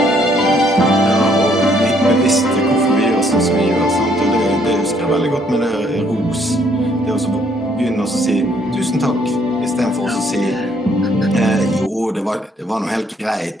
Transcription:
0.00 0.74 B1 medium
0.00 0.57 D4 medium
0.00 0.76 D4 medium
0.00 0.81 E4 medium
0.00 0.37 B4 medium
0.00 0.81 C5 medium
0.00 0.17 D5 medium
0.00 0.37 F5 medium
0.00 0.81 F5 medium
0.00 0.80 G5 loud
0.00 0.81 A5 loud
0.17 0.50 D5 medium
0.37 0.47 D4 medium
0.37 0.70 B4 medium
0.37 0.80 G5 medium
0.37 0.76 B5 medium
0.57 0.78 D4 medium
0.78 3.27 G2 medium
0.78 0.88 C4 medium
0.78 1.62 E4 medium
0.78 2.02 D5 medium
0.78 2.00 G5 loud
0.98 1.32 D5 medium
1.20 1.28 C4 medium
1.20 1.53 D4 medium
1.41 1.62 E4 soft
1.61 1.70 C4 medium
1.61 2.04 D4 medium
1.61 1.95 D4 medium
1.82 2.01 D5 medium
2.01 2.36 C4 medium
2.01 2.46 C4 medium
2.01 2.11 C4 medium
2.01 2.45 B4 medium
2.01 2.22 D5 medium
2.24 2.45 D5 soft
2.44 2.52 C4 medium
2.44 2.89 D4 medium
2.44 3.32 G4 medium
2.44 2.79 C5 medium
2.65 3.00 D5 medium
2.86 2.97 C4 medium
2.86 3.32 E4 medium
2.86 3.22 C5 soft
3.10 3.32 D4 soft
3.31 5.90 F2 medium
3.31 3.39 D4 medium
3.31 5.50 F4 medium
3.31 5.47 A4 medium
3.31 3.53 D5 medium
3.54 3.89 D5 soft
3.75 3.83 D4 soft
3.75 4.11 D4 soft
3.98 4.20 E4 soft
4.19 4.27 D4 medium
4.19 4.55 D4 medium
4.41 4.76 D5 soft
4.64 4.73 D4 soft
4.64 4.99 A4 soft
4.86 5.07 B4 soft
5.07 5.15 D4 medium
5.07 5.42 A4 soft
5.30 5.64 D5 soft
5.51 5.59 D4 soft
5.51 5.85 A4 soft
5.72 5.93 D4 soft
5.93 8.38 A1 soft
5.93 6.78 A3 soft
5.93 6.73 E4 soft
6.23 6.67 E2 soft
6.49 6.93 C4 soft
6.76 7.17 B3 soft
6.76 7.59 D4 soft
6.76 7.22 B4 soft
7.05 7.49 E5 soft
7.17 7.59 B3 soft
7.33 7.76 C5 soft
7.58 8.01 A3 soft
7.58 8.42 C4 soft
7.58 8.04 E5 soft
7.87 8.31 B4 soft
8.00 8.39 G3 soft
8.14 8.41 C4 soft
8.40 10.83 B1 soft
8.40 8.81 F3 soft
8.40 10.03 D4 soft
8.67 9.12 B2 soft
8.83 9.24 E3 soft
8.95 9.40 D4 soft
9.22 10.05 D3 soft
9.22 9.67 B4 soft
9.50 9.94 F5 soft
9.78 10.22 D5 soft
10.03 10.87 F3 soft
10.03 10.46 D4 soft
10.03 10.49 F5 soft
10.32 10.76 B4 soft
10.47 11.87 C4 soft
10.59 10.87 D4 soft
10.85 11.87 G2 soft
10.85 11.70 G3 soft
11.14 11.58 D3 soft
11.41 11.85 D4 soft
11.67 11.87 C4 medium
11.67 11.87 C5 soft

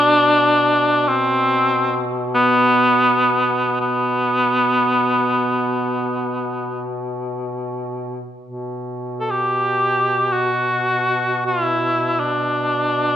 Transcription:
0.00 8.26 B2 soft
0.00 1.10 D4 loud
1.08 2.03 C4 loud
2.34 3.78 B3 loud
3.81 6.91 B3 medium
8.43 13.15 B2 soft
9.20 9.32 A4 medium
9.31 10.34 G4 medium
10.33 11.45 F#4 medium
11.46 11.64 F4 medium
11.64 12.21 E4 medium
12.20 13.15 D4 medium

